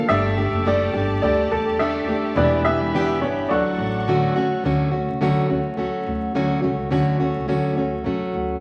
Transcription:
Already playing: F3 A#3 D4 F4 A4 D5
0.08 G1 G3 A3 D4 G4 A4 D5 E5 A5
0.37 A3 D4 G4
0.53 F#1
0.66 G3 A3 D4 G4 D5
0.94 G1 A3 D4 G4
1.21 D2 G3 A3 D4 G4 A4 D5
1.51 E2 D4 A4
1.79 G3 A3 D4 G4 E5
2.08 A3 D4 G4
2.35 E1 E3 B3 D4 E4 G4 B4 D5 E5 B5
2.44 E5
2.65 B3 D4 G4 E5
2.81 E1
2.94 E3 B3 D4 G4
3.21 G1 B3 D4 G4 C#5
3.49 D2 F#3 A3 D4 F#4 A4 D5 F#5 C#6
3.53 F#4
3.78 A1 C#4
4.07 D3 F#3 A3 C#4 F#4
4.36 A3 C#4 F#4
4.64 D2 D3 F#3 A3 C#4 F#4
4.91 A3 C#4 F#4
5.08 C#2
5.21 D3 F#3 A3 C#4 F#4
5.49 D2 A3 C#4 F#4
5.77 F#3 A3 C#4 F#4
6.06 D2 F#4
6.35 D3 F#3 A3 C#4 F#4
6.62 C#2 A3 C#4 F#4
6.91 D2 D3 F#3 A3 C#4 F#4
7.20 A3 C#4 F#4
7.36 C#2
7.48 D2 D3 F#3 A3 C#4 F#4
7.76 D2 A3 C#4 F#4
8.04 D3 F#3 A3 C#4 F#4
8.34 D2 F#4

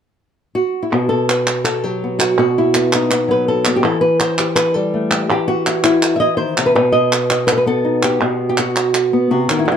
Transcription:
0.55 F#4
0.83 E4
0.90 B2 F#4
1.09 A4
1.29 B4, clap
1.47 clap
1.64 A4, clap
1.83 F#3 G4
2.04 B3
2.19 F#4, clap
2.38 B2 F#4
2.58 E4
2.74 B3, clap
2.93 D#4, clap
3.11 B3, clap
3.28 F#3 B4
3.48 A4
3.65 B3, clap
3.76 G4
3.84 E3 A4
4.01 B4
4.20 C5, clap
4.38 G4, clap
4.55 B4, clap
4.74 G3 A4
4.94 A3
5.11 G4, clap
5.29 E3 G4
5.48 F#4
5.66 E4, clap
5.84 E4, clap
6.03 clap
6.16 E5
6.20 E4 D#5
6.37 D#3 C5
6.57 C3, clap
6.66 B4
6.75 B2 B4
6.92 D#5
7.12 clap
7.30 D#5, clap
7.47 B4, clap
7.52 A4
7.57 B4
7.66 B3 A4
7.84 D#4
8.03 G4, clap
8.21 B2, clap
8.49 G4
8.57 F#4, clap
8.76 clap
8.95 clap
9.13 B3
9.31 C3 F#4
9.49 D#3, clap
9.59 E4
9.65 E3 F#4
9.72 E4

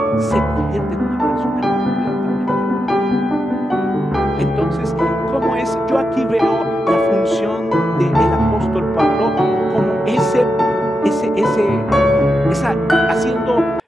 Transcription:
Already playing: D2 A3 D4 F#4 A4 C#5 D5 A5 C#6 D6 E6
0.12 A2
0.30 D2 B4 B5
0.56 D3
0.79 G3
1.00 B3
1.20 D4 A4 A5
1.43 B3
1.63 G3 G4 G5
1.86 B3
2.07 G3
2.29 B3
2.48 G3 B4 B5
2.70 B3
2.88 G3 G4 G5
3.11 B3
3.31 D4
3.50 B3
3.70 G3 F#4 F#5
3.94 D3
4.11 C#2 G4 G5
4.38 C#3
4.60 E3
4.82 A3
4.99 E4 B4 B5
5.23 A3
5.42 E4 A4 A5
5.67 A3
5.92 E4
6.17 A3
6.39 E4 G4 G5
6.66 A3
6.87 E4 C#5 C#6
7.09 A3
7.31 E4
7.52 A3
7.71 E3 B4 B5
7.95 C#3
8.13 D2 A5
8.17 A4
8.39 A2
8.60 F#3
8.81 A3
8.99 D4 G4 G5
9.20 A3
9.37 F#3 F#4 F#5
9.59 A3
9.78 F#3
9.99 A3
10.17 F#3 A4 A5
10.40 A3
10.59 F#3 A4 A5
10.81 A3
11.02 D4
11.23 A3
11.43 F#3 B4 B5
11.68 A2
11.88 C#2 C#6
11.93 C#5
12.19 C#3
12.45 E3
12.68 A3
12.90 E4 F#5 F#6
13.14 A3
13.36 A4
13.58 E4

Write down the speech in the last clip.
se convierte en una persona completamente útil. Entonces, ¿cómo es? Yo aquí veo la función del apóstol Pablo como ese, ese, ese, esa, haciendo